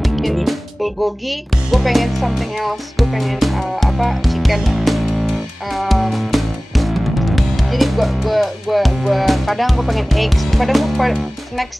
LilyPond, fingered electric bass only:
\new Staff \with { instrumentName = "Fingered electric bass" } { \clef bass \time 7/8 \key d \mixolydian \tempo 4 = 143 d,8 d,8 r2 r8 | c,8 c,2 r4 | c4 c,8 r8 c,4 e,8 | a,,8 a,,2 r4 |
a,4 a,,8 r8 a,,4 a,,8 | c,8 c,2 r4 | c4 c,8 r8 c,4 c,8 | d,8 d,2 r4 | }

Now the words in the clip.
sih. bikin bulgogi gue pengen something else. Gue pengen eh, apa chicken. Eh, jadi gue gua gua gua kadang gue pengen eggs. Gue kadang gue next